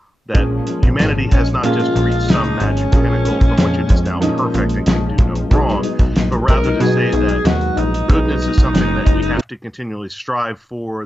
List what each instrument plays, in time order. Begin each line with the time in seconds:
0.34 analog synth bass A#1, nylon-string guitar A#2 F3 G#3 C#4, upright piano F3 A#3 C#4 G#4, kick, closed hi-hat
0.67 nylon-string guitar F3 G#3 C#4, closed hi-hat
0.83 analog synth bass A#1, kick, closed hi-hat
0.99 analog synth bass G#1, nylon-string guitar A#2 F3 G#3 C#4, snare, closed hi-hat
1.31 analog synth bass A#1, nylon-string guitar F3 G#3 C#4, alto saxophone C#4, kick, closed hi-hat
1.47 closed hi-hat
1.62 nylon-string guitar A#2 F3 G#3 C#4, analog synth bass A#2, upright piano F3 A#3 C#4 G#4, alto saxophone F4, closed hi-hat
1.80 closed hi-hat
1.95 analog synth bass A#1, nylon-string guitar F3 G#3 C#4, closed hi-hat
2.12 closed hi-hat
2.28 analog synth bass C#2, nylon-string guitar A#2 F3 G#3 C#4, alto saxophone D#4, snare, closed hi-hat
2.44 closed hi-hat
2.60 analog synth bass G#1, nylon-string guitar F3 G#3 C#4, alto saxophone C#4, closed hi-hat
2.77 closed hi-hat
2.92 analog synth bass A#1, nylon-string guitar A#2 F3 G#3 C#4, upright piano F3 A#3 C#4 G#4, kick, closed hi-hat
3.24 nylon-string guitar F3 G#3 C#4, closed hi-hat
3.41 analog synth bass A#1, kick, closed hi-hat
3.56 analog synth bass F2, nylon-string guitar A#2 F3 G#3 C#4, snare, closed hi-hat
3.89 analog synth bass F2, nylon-string guitar F3 G#3 C#4, kick, closed hi-hat
4.06 closed hi-hat
4.20 nylon-string guitar A#2 F3 G#3 C#4, upright piano F3 A#3 C#4 D#4, closed hi-hat
4.38 closed hi-hat
4.54 analog synth bass A#1, nylon-string guitar F3 G#3 C#4, closed hi-hat
4.69 closed hi-hat
4.86 analog synth bass A#1, nylon-string guitar A#2 F3 G#3 C#4, snare, closed hi-hat
5.18 analog synth bass A#1, nylon-string guitar F3 G#3 C#4, kick, closed hi-hat
5.35 closed hi-hat
5.50 analog synth bass B1, nylon-string guitar B2 F#3 G#3 D#4, upright piano F#3 B3 D#4 G#4, kick, closed hi-hat
5.68 snare
5.83 nylon-string guitar F#3 G#3 D#4, closed hi-hat
5.99 analog synth bass B1, kick, closed hi-hat
6.16 analog synth bass A#1, nylon-string guitar F#3 G#3 D#4, snare, closed hi-hat
6.32 closed hi-hat
6.48 analog synth bass B1, nylon-string guitar F#3 G#3 D#4, alto saxophone A#4, kick, closed hi-hat
6.64 closed hi-hat
6.79 nylon-string guitar B2 F#3 G#3 D#4, analog synth bass B2, upright piano F#3 B3 D#4 F#4, alto saxophone G#4, closed hi-hat
7.12 analog synth bass B1, nylon-string guitar F#3 G#3 D#4, closed hi-hat
7.29 closed hi-hat
7.44 analog synth bass D#2, nylon-string guitar B2 F#3 G#3 D#4, alto saxophone F#4, snare, closed hi-hat
7.61 closed hi-hat
7.75 analog synth bass A#1, nylon-string guitar F#3 G#3 D#4, closed hi-hat
7.79 alto saxophone D#4
7.94 closed hi-hat
8.08 analog synth bass B1, nylon-string guitar B2 F#3 G#3 D#4, upright piano F#3 B3 D#4 G#4, kick, closed hi-hat
8.13 alto saxophone D#4
8.41 nylon-string guitar F#3 G#3 D#4, closed hi-hat
8.58 analog synth bass B1, kick, closed hi-hat
8.74 analog synth bass F#1, nylon-string guitar B2 F#3 G#3 D#4, snare, closed hi-hat
9.05 analog synth bass F#1, nylon-string guitar F#3 G#3 D#4, kick, closed hi-hat
9.23 closed hi-hat
9.37 nylon-string guitar B2 F#3 G#3, upright piano F#3 B3 D#4